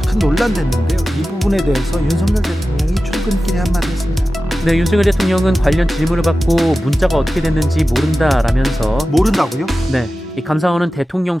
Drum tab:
CC |----------------|----------------|----------------|----------------|
HH |x-x-x-x-x-x-x-x-|x-x-x-x-x-x-x-x-|x-x-x-x-x-x-x-x-|x-x-x-x-x-x-x-x-|
SH |xx--xx--x-xxx---|xx--xx--x-xxx---|xx--xx--x-xxx---|xx--xx--x-xxx---|
SD |----o-------o---|----o-------o---|----o-------o---|----o-------o---|
FT |----------------|----------------|----------------|----------------|
BD |o-o-------o-----|o---------o-----|o-o-------o-----|o---------o-----|

CC |----------------|----------------|----------------|x---------------|
HH |x-x-x-x-x-x-x-x-|x-x-x-x-x-x-x-x-|x-x-x-x-x-x-x-x-|----------------|
SH |xx--xx--x-xxx---|xx--xx--x-xxx---|xx--xx--x-xxx-x-|----------------|
SD |----o-------o---|----o-------o---|----o-------o---|o---------------|
FT |----------------|----------------|----------------|o---------------|
BD |o-o-------o-----|o---------o-----|o-o-------o-----|----------------|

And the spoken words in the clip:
큰 논란됐는데요. 이 부분에 대해서 윤석열 대통령이 출근길에 한마디 했습니다. 네, 윤석열 대통령은 관련 질문을 받고 문자가 어떻게 됐는지 모른다라면서 모른다고요? 네, 이 감사원은 대통령